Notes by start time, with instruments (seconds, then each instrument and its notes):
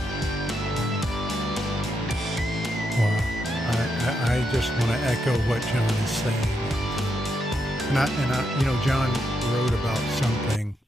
Already playing: picked electric bass G1, overdriven electric guitar G2 D3 G3 B3 D4, distorted electric guitar D4, clean electric guitar G4, lead electric guitar G5
0.21 overdriven electric guitar G3 B3 D4, kick, open hi-hat
0.48 distorted electric guitar G2, overdriven electric guitar D3 G3 B3 D4, clean electric guitar A4, lead electric guitar E5, snare, open hi-hat
0.76 distorted electric guitar D3 G3, open hi-hat
1.02 picked electric bass G1, distorted electric guitar G2 D3 G3, clean electric guitar B4, lead electric guitar D5, kick, open hi-hat
1.29 picked electric bass D2, overdriven electric guitar G3 B3 D4, open hi-hat
1.56 picked electric bass G1, distorted electric guitar G2, overdriven electric guitar D3 G3 B3 D4, clean electric guitar B4, snare, open hi-hat
1.83 picked electric bass A1, distorted electric guitar D3, overdriven electric guitar G3 B3 D4, snare, open hi-hat
2.09 picked electric bass A1, overdriven electric guitar A2 E3 A3 C4 E4, clean electric guitar G4, lead electric guitar D6, kick, crash
2.37 overdriven electric guitar A3 C4 E4, lead electric guitar C6, kick, open hi-hat
2.63 distorted electric guitar A2, overdriven electric guitar E3 A3 C4 E4, clean electric guitar A4, snare, open hi-hat
2.78 lead electric guitar B5
2.90 distorted electric guitar E3 A3, lead electric guitar B5, open hi-hat
3.18 picked electric bass A1, distorted electric guitar A2 E3 A3, clean electric guitar B4, kick, open hi-hat
3.44 picked electric bass E2, overdriven electric guitar A3 C4 E4, lead electric guitar A5, open hi-hat
3.71 distorted electric guitar A2, overdriven electric guitar E3 A3 C4 E4, clean electric guitar A4, snare, open hi-hat
3.97 distorted electric guitar E3, overdriven electric guitar A3 C4 E4, lead electric guitar G5, snare, open hi-hat
4.24 picked electric bass D2, overdriven electric guitar D3 F#3 A3 D4, clean electric guitar F#4, lead electric guitar F#5, kick, open hi-hat
4.52 overdriven electric guitar F#3 A3 D4, kick, open hi-hat
4.79 overdriven electric guitar D3 F#3 A3 D4, clean electric guitar A4, lead electric guitar A5, snare, open hi-hat
5.08 distorted electric guitar A3 D4, open hi-hat
5.34 picked electric bass D2, distorted electric guitar D3 A3 D4, clean electric guitar B4, kick, open hi-hat
5.60 picked electric bass A1, overdriven electric guitar F#3 A3 D4, open hi-hat
5.87 overdriven electric guitar D3 F#3 A3 D4, clean electric guitar B4, snare, open hi-hat
6.15 overdriven electric guitar F#3 A3 D4, snare, open hi-hat
6.41 picked electric bass G1, overdriven electric guitar G2 D3 G3 B3 D4, clean electric guitar G4, kick, open hi-hat
6.69 overdriven electric guitar G3 B3 D4, kick, open hi-hat
6.74 lead electric guitar D5
6.97 distorted electric guitar G2, overdriven electric guitar D3 G3 B3 D4, clean electric guitar A4, snare, open hi-hat
7.24 distorted electric guitar D3 G3, open hi-hat
7.41 lead electric guitar A5
7.50 picked electric bass G1, distorted electric guitar G2 D3 G3, clean electric guitar B4, kick, open hi-hat
7.77 picked electric bass D2, overdriven electric guitar G3 B3 D4, lead electric guitar G5, open hi-hat
8.04 distorted electric guitar G2, overdriven electric guitar D3 G3 B3 D4, clean electric guitar B4, lead electric guitar E5, snare, open hi-hat
8.31 distorted electric guitar D3, overdriven electric guitar G3 B3 D4, open hi-hat
8.58 picked electric bass G1, overdriven electric guitar G2 D3 G3 B3 D4, clean electric guitar G4, lead electric guitar D5, kick, open hi-hat
8.85 overdriven electric guitar G3 B3 D4, kick, open hi-hat
9.13 distorted electric guitar G2, overdriven electric guitar D3 G3 B3 D4, clean electric guitar A4, snare, open hi-hat
9.41 distorted electric guitar D3 G3, open hi-hat
9.67 picked electric bass G1, distorted electric guitar G2 D3 G3, clean electric guitar B4, kick, open hi-hat
9.94 picked electric bass D2, overdriven electric guitar G3 B3 D4, open hi-hat
10.20 distorted electric guitar G2, overdriven electric guitar D3 G3 B3 D4, clean electric guitar B4, snare, open hi-hat
10.48 distorted electric guitar D3, overdriven electric guitar G3 B3 D4, open hi-hat